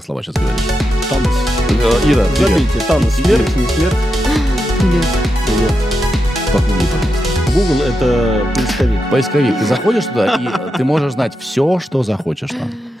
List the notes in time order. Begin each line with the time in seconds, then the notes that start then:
0.36 A3 F#4 A4 F#5, kick, closed hi-hat, ride
0.47 F#4, closed hi-hat
0.58 F#1 F#4 A4, open hi-hat, ride
0.69 F#1 C#5 F#5 A5, closed hi-hat
0.80 F#4, kick, snare, closed hi-hat, ride
0.91 F#1 F#4 A4, closed hi-hat
1.02 F#4 A4 F#5, open hi-hat, ride
1.13 F#1 F#4, closed hi-hat
1.25 B3 F#4 A4 B4, kick, closed hi-hat, ride
1.36 F#4 C#5, closed hi-hat
1.47 F#1 E5 G#5, open hi-hat, ride
1.58 F#1 F#4 A4, closed hi-hat
1.69 F#4, kick, snare, closed hi-hat, ride
1.80 G#5 B5, closed hi-hat
1.91 F#1 G#3 F#4 G#4 A4, open hi-hat, ride
2.02 F#1 F#4 C#5, closed hi-hat
2.13 E4 E5 G#5, kick, closed hi-hat, ride
2.25 C#5, closed hi-hat
2.36 C#2 G#4 C#5, open hi-hat, ride
2.47 C#2 C#5 G#5 B5, closed hi-hat
2.58 C#5, kick, snare, closed hi-hat, ride
2.69 C#2 G#4 C#5, closed hi-hat
2.80 E4 E5 G#5, open hi-hat, ride
2.91 C#2 C#5, closed hi-hat
3.02 G#4 C#5, kick, closed hi-hat, ride
3.13 C#5, closed hi-hat
3.24 C#2 F#3 F#4 E5 G#5, kick, open hi-hat, ride
3.36 C#2 G#4 C#5, closed hi-hat
3.47 E4 C#5, kick, snare, closed hi-hat, ride
3.58 E5 C#6, closed hi-hat
3.69 C#2 G#4 C#5, open hi-hat, ride
3.80 C#2 C#5, closed hi-hat
3.91 C#3 F#3 A3 F#4 A4 F#5, kick, closed hi-hat, ride
4.02 F#4, closed hi-hat
4.13 F#1 F#4 A4, open hi-hat, ride
4.25 F#1 C#5 F#5 A5, closed hi-hat
4.36 F#4, kick, snare, closed hi-hat, ride
4.47 F#1 F#4 A4, closed hi-hat
4.58 F#4 A4 F#5, open hi-hat, ride
4.69 F#1 F#4, closed hi-hat
4.80 B3 F#4 A4 B4, kick, closed hi-hat, ride
4.91 F#4 C#5, closed hi-hat
5.02 F#1 E5 G#5, open hi-hat, ride
5.13 F#1 F#4 A4, closed hi-hat
5.24 F#4, kick, snare, closed hi-hat, ride
5.36 G#5 B5, closed hi-hat
5.47 F#1 G#3 F#4 G#4 A4, open hi-hat, ride
5.58 F#1 F#4 C#5, closed hi-hat
5.69 E3 G#3 B3 E4 E5 G#5, kick, closed hi-hat, ride
5.80 B4, closed hi-hat
5.91 E1 F#4 B4, open hi-hat, ride
6.02 E1 G#4 G#5 B5, closed hi-hat
6.13 B4, kick, snare, closed hi-hat, ride
6.25 E1 F#4 B4, closed hi-hat
6.36 E4 E5 G#5, open hi-hat, ride
6.47 E1 B4, closed hi-hat
6.58 F#4 B4, kick, closed hi-hat, ride
6.69 G#4 B4, closed hi-hat
6.80 E2 F#3 F#4 B4 E5 G#5, kick, open hi-hat, ride
6.91 E1 E4 B4, closed hi-hat
7.02 F#4 B4, kick, snare, closed hi-hat, ride
7.13 G#4 E5, closed hi-hat
7.25 E1 B4, open hi-hat, ride
7.36 E2 G#4 B4, closed hi-hat
7.47 F#1 F#3 A3 C#4 F#4 A4 F#5, kick, crash
8.58 snare
8.69 snare
8.80 kick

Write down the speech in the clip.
слова сейчас говоришь. Танос. Э, Ира, привет. Забейте. Танос, смерть, и, не смерть. Привет. Привет. Погугли, пожалуйста. Google— это поисковик. Поисковик. Ты заходишь туда, и ты можешь знать все, что захочешь там.